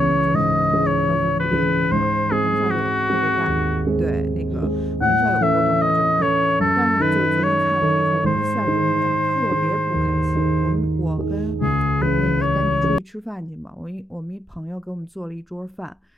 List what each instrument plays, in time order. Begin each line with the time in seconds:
Already playing: grand piano C#2 E3 C#4 G#4, oboe C#5
0.34 grand piano G#2, oboe D#5
0.73 grand piano E3 C#4 G#4
0.87 oboe C#5
1.40 oboe B4
1.53 grand piano E3 C#4 G#4
1.91 grand piano G#2, oboe C5
2.31 grand piano G#3 C4 G#4, oboe G#4
2.70 oboe F#4
3.09 grand piano G#3 C4 G#4
3.47 grand piano D#2
3.86 grand piano G#3 C4 G#4
4.62 grand piano G#3 C4 G#4
5.01 grand piano A2, oboe F#5
5.41 grand piano E3 C#4 A4, oboe E5
5.82 oboe D#5
6.20 grand piano E3 C#4 A4, oboe C#5
6.60 grand piano F#2, oboe A4
7.00 grand piano D#3 D#4 A4, oboe B4
7.44 oboe C#5
7.81 grand piano D#3 D#4 A4
8.24 grand piano G#2, oboe C5
8.67 grand piano D#3 D#4 G#4
9.51 grand piano D#3 D#4 G#4
9.94 grand piano D#2
10.35 grand piano D#3 D#4 G#4
11.18 grand piano D#3 D#4 G#4
11.61 grand piano C#2, oboe G#4
12.01 grand piano E3 C#4 G#4, oboe B4
12.42 oboe C#5
12.83 grand piano E3 C#4 G#4